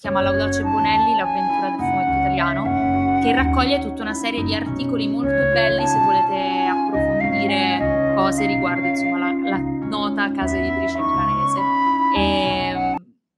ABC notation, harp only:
X:1
M:9/8
L:1/8
Q:3/8=69
K:F#dor
V:1 name="Harp"
C F D C2 E D C2 | C F D C2 E D C2 | C ^E D C2 E D C2 | C ^E D C2 E D C2 |
B, E D C2 E D C2 |]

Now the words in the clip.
chiama L'audace Bonelli, l'avventura del fumetto italiano che raccoglie tutta una serie di articoli molto belli se volete approfondire cose riguardo insomma la, la nota casa editrice milanese. E, ehm,